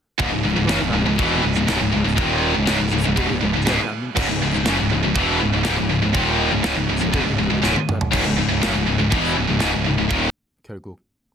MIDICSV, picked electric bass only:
0, 0, Header, 1, 3, 480
1, 0, Start_track
1, 0, Key_signature, 4, "minor"
1, 0, Tempo, 495458
1, 184, Time_signature, 4, 2, 24, 8
1, 9981, End_track
2, 0, Start_track
2, 0, Title_t, "Picked electric bass"
2, 0, Program_c, 0, 34
2, 194, Note_on_c, 0, 25, 93
2, 302, Note_off_c, 0, 25, 0
2, 321, Note_on_c, 0, 25, 75
2, 426, Note_off_c, 0, 25, 0
2, 437, Note_on_c, 0, 25, 85
2, 539, Note_off_c, 0, 25, 0
2, 545, Note_on_c, 0, 25, 85
2, 654, Note_off_c, 0, 25, 0
2, 659, Note_on_c, 0, 30, 106
2, 775, Note_off_c, 0, 30, 0
2, 783, Note_on_c, 0, 25, 77
2, 888, Note_off_c, 0, 25, 0
2, 893, Note_on_c, 0, 25, 90
2, 1012, Note_off_c, 0, 25, 0
2, 1018, Note_on_c, 0, 25, 79
2, 1135, Note_off_c, 0, 25, 0
2, 1152, Note_on_c, 0, 28, 98
2, 1375, Note_off_c, 0, 28, 0
2, 1391, Note_on_c, 0, 25, 73
2, 1503, Note_off_c, 0, 25, 0
2, 1516, Note_on_c, 0, 25, 81
2, 1625, Note_off_c, 0, 25, 0
2, 1632, Note_on_c, 0, 25, 96
2, 1744, Note_off_c, 0, 25, 0
2, 1752, Note_on_c, 0, 25, 82
2, 1864, Note_off_c, 0, 25, 0
2, 1879, Note_on_c, 0, 25, 81
2, 1980, Note_off_c, 0, 25, 0
2, 1986, Note_on_c, 0, 25, 81
2, 2101, Note_off_c, 0, 25, 0
2, 2116, Note_on_c, 0, 27, 100
2, 2450, Note_off_c, 0, 27, 0
2, 2489, Note_on_c, 0, 25, 80
2, 2587, Note_off_c, 0, 25, 0
2, 2593, Note_on_c, 0, 25, 98
2, 2705, Note_off_c, 0, 25, 0
2, 2713, Note_on_c, 0, 25, 88
2, 2826, Note_off_c, 0, 25, 0
2, 2833, Note_on_c, 0, 25, 93
2, 2946, Note_off_c, 0, 25, 0
2, 2971, Note_on_c, 0, 25, 79
2, 3068, Note_off_c, 0, 25, 0
2, 3074, Note_on_c, 0, 28, 97
2, 3186, Note_off_c, 0, 28, 0
2, 3206, Note_on_c, 0, 25, 84
2, 3313, Note_off_c, 0, 25, 0
2, 3317, Note_on_c, 0, 25, 81
2, 3428, Note_off_c, 0, 25, 0
2, 3447, Note_on_c, 0, 25, 83
2, 3553, Note_off_c, 0, 25, 0
2, 3576, Note_on_c, 0, 25, 100
2, 3678, Note_off_c, 0, 25, 0
2, 4034, Note_on_c, 0, 25, 101
2, 4147, Note_off_c, 0, 25, 0
2, 4153, Note_on_c, 0, 25, 81
2, 4267, Note_off_c, 0, 25, 0
2, 4286, Note_on_c, 0, 25, 86
2, 4393, Note_off_c, 0, 25, 0
2, 4407, Note_on_c, 0, 25, 79
2, 4514, Note_off_c, 0, 25, 0
2, 4533, Note_on_c, 0, 30, 103
2, 4637, Note_off_c, 0, 30, 0
2, 4660, Note_on_c, 0, 25, 88
2, 4761, Note_off_c, 0, 25, 0
2, 4783, Note_on_c, 0, 25, 89
2, 4882, Note_off_c, 0, 25, 0
2, 4899, Note_on_c, 0, 25, 88
2, 4992, Note_off_c, 0, 25, 0
2, 4998, Note_on_c, 0, 28, 93
2, 5220, Note_off_c, 0, 28, 0
2, 5257, Note_on_c, 0, 25, 73
2, 5359, Note_off_c, 0, 25, 0
2, 5370, Note_on_c, 0, 25, 83
2, 5475, Note_off_c, 0, 25, 0
2, 5502, Note_on_c, 0, 25, 91
2, 5601, Note_off_c, 0, 25, 0
2, 5624, Note_on_c, 0, 25, 81
2, 5722, Note_off_c, 0, 25, 0
2, 5730, Note_on_c, 0, 25, 84
2, 5835, Note_off_c, 0, 25, 0
2, 5853, Note_on_c, 0, 25, 78
2, 5953, Note_off_c, 0, 25, 0
2, 5959, Note_on_c, 0, 27, 93
2, 6291, Note_off_c, 0, 27, 0
2, 6318, Note_on_c, 0, 25, 85
2, 6428, Note_off_c, 0, 25, 0
2, 6440, Note_on_c, 0, 25, 109
2, 6548, Note_off_c, 0, 25, 0
2, 6557, Note_on_c, 0, 25, 79
2, 6667, Note_off_c, 0, 25, 0
2, 6679, Note_on_c, 0, 25, 88
2, 6788, Note_off_c, 0, 25, 0
2, 6813, Note_on_c, 0, 25, 81
2, 6913, Note_off_c, 0, 25, 0
2, 6919, Note_on_c, 0, 28, 91
2, 7027, Note_off_c, 0, 28, 0
2, 7043, Note_on_c, 0, 25, 81
2, 7149, Note_off_c, 0, 25, 0
2, 7159, Note_on_c, 0, 25, 78
2, 7267, Note_off_c, 0, 25, 0
2, 7280, Note_on_c, 0, 25, 80
2, 7383, Note_off_c, 0, 25, 0
2, 7389, Note_on_c, 0, 25, 91
2, 7501, Note_off_c, 0, 25, 0
2, 7883, Note_on_c, 0, 25, 94
2, 7984, Note_off_c, 0, 25, 0
2, 7990, Note_on_c, 0, 25, 79
2, 8101, Note_off_c, 0, 25, 0
2, 8105, Note_on_c, 0, 25, 81
2, 8218, Note_off_c, 0, 25, 0
2, 8231, Note_on_c, 0, 25, 79
2, 8341, Note_off_c, 0, 25, 0
2, 8358, Note_on_c, 0, 30, 101
2, 8464, Note_off_c, 0, 30, 0
2, 8482, Note_on_c, 0, 25, 81
2, 8586, Note_off_c, 0, 25, 0
2, 8601, Note_on_c, 0, 25, 89
2, 8706, Note_off_c, 0, 25, 0
2, 8713, Note_on_c, 0, 25, 79
2, 8821, Note_off_c, 0, 25, 0
2, 8833, Note_on_c, 0, 28, 96
2, 9052, Note_off_c, 0, 28, 0
2, 9080, Note_on_c, 0, 25, 71
2, 9182, Note_off_c, 0, 25, 0
2, 9187, Note_on_c, 0, 25, 82
2, 9297, Note_off_c, 0, 25, 0
2, 9324, Note_on_c, 0, 25, 101
2, 9426, Note_off_c, 0, 25, 0
2, 9458, Note_on_c, 0, 25, 79
2, 9553, Note_off_c, 0, 25, 0
2, 9571, Note_on_c, 0, 25, 90
2, 9669, Note_off_c, 0, 25, 0
2, 9685, Note_on_c, 0, 25, 85
2, 9785, Note_off_c, 0, 25, 0
2, 9791, Note_on_c, 0, 27, 93
2, 9981, Note_off_c, 0, 27, 0
2, 9981, End_track
3, 0, Start_track
3, 0, Title_t, "Muted picked electric bass strokes"
3, 3696, Note_on_c, 9, 29, 40
3, 3793, Note_off_c, 9, 29, 0
3, 7520, Note_on_c, 9, 29, 41
3, 7617, Note_off_c, 9, 29, 0
3, 9981, End_track
0, 0, End_of_file